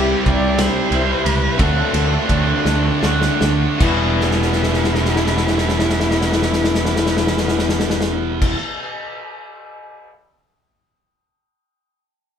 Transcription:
Already playing: C2 C3 G3 C4 E4 G4 E5 B5
0.25 C2 C3 D5 G5, kick, ride
0.59 G3 C5, snare, ride
0.91 C2 C3 G3 C4 E4 E5, ride
1.25 C#2 G3 B4, ride
1.57 D2 D3 A3 C4 D4 F#4 A4 D5 F#5 C6, kick, ride
1.93 D2 A3, ride
2.29 D2 D3 D5, kick, ride
2.65 D2 A3, snare
3.02 D2 D3 A3 D4 F#4 D5, snare
3.22 snare
3.41 D2 A3, snare
3.78 E1 E2 B2 E3 G3 B3 E4 F#5, kick, crash
3.83 E3 B3 F#4
4.21 snare
4.31 snare
4.42 snare
4.52 snare
4.63 snare
4.74 snare
4.84 snare
4.95 snare
5.05 snare
5.16 snare
5.27 snare
5.37 snare
5.47 snare
5.58 snare
5.69 snare
5.79 snare
5.90 snare
6.00 snare
6.11 snare
6.21 snare
6.32 snare
6.42 snare
6.53 snare
6.64 snare
6.75 snare
6.85 snare
6.96 snare
7.06 snare
7.17 snare
7.27 snare
7.38 snare
7.48 snare
7.59 snare
7.69 snare
7.80 snare
7.90 snare
8.01 snare
8.42 kick, crash

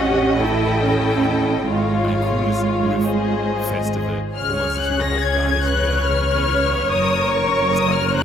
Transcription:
Already playing: A1 C#4 F#4 G4 D#5 F#5
0.39 E4 A4 G5
0.82 C#4
1.69 G#1 G#3 F4 C#5 F5
3.04 G#4 C5 D#5
4.36 C#2 C#3 G#4 C#5 F6
4.79 F#6
5.01 A#6
5.22 G#6
5.65 B4 C#5 F#6
6.07 F6
6.90 F#1 F#2 A#4 C#5 D#6
7.31 C#6
7.73 D#6
7.94 F6
8.14 A#4 C5 C#5 F#6

